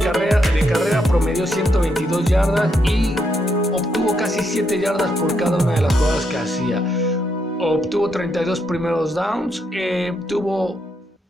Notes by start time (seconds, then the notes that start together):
Already playing: E3 A3 C#4 G#4
0.01 F#4 A4, shaker
0.14 E4 G#4 C#5, cross-stick, shaker
0.31 kick, shaker
0.44 E4 A4, kick, clap, shaker
0.61 A4, mid tom, shaker
0.74 E3 A3 C#4 G#4 B4, cross-stick, open hi-hat, shaker
0.91 F#4 G#4 A4, mid tom, shaker
1.04 E3 B3 C#4 A4, kick, shaker
1.21 shaker
1.35 shaker
1.51 E3 B3 C#4 A4, cross-stick, shaker
1.66 kick, shaker
1.83 shaker
1.96 cross-stick, shaker
2.13 shaker
2.26 kick, shaker
2.43 shaker
2.55 D#3 B3 C#4 F#4, cross-stick, shaker
2.62 E3
2.74 kick, shaker
2.87 kick, cross-stick, shaker
3.04 shaker
3.16 F#3 B3 D#4 G#4, cross-stick, shaker
3.34 shaker
3.48 shaker
3.64 shaker
3.78 shaker
3.93 F#3 B3 D#4 G#4, cross-stick, shaker
4.08 shaker
4.25 shaker
4.38 cross-stick, shaker
4.56 shaker
4.69 shaker
4.86 shaker
4.98 F#3 B3 D#4 G#4, cross-stick, shaker
5.16 shaker
5.29 high tom, shaker
5.46 mid tom, shaker
5.60 mid tom, shaker
5.76 floor tom, shaker
5.85 F#3 B3
5.90 D#4, kick, crash
5.95 B4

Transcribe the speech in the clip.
carrera, de carrera promedió 122 yardas y obtuvo casi 7 yardas por cada una de las jugadas que hacía. Obtuvo 32 primeros downs, eh, tuvo